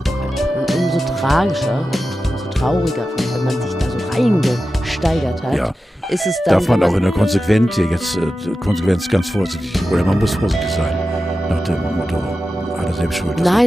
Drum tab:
CC |----------------|----------------|x---------------|----------------|
HH |x-x-x-x-x-x-x-x-|x-x-x-x-x-x-x-x-|x---------------|------------x---|
TB |----x-------x---|----x-------x---|----------------|------------x---|
SD |----o--o----o---|----o----o--o---|----------------|------------o---|
T1 |----------------|----------------|----------------|--------------o-|
FT |----------------|----------------|----------------|---------------o|
BD |o-------o-----o-|o-------o-----o-|o---------------|------------o---|

CC |x---------------|
HH |----------------|
TB |----------------|
SD |----------------|
T1 |----------------|
FT |----------------|
BD |o---------------|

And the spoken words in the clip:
so fertig. Und umso tragischer und umso trauriger finde ich, wenn man sich da so reingesteigert hat, Ja. ist es dann. Darf man wenn auch in der Konsequenz, jetzt äh, Konsequenz ganz vorsichtig, oder man muss vorsichtig sein. Nach dem Motto, hat er selbst schuld. Das Nein,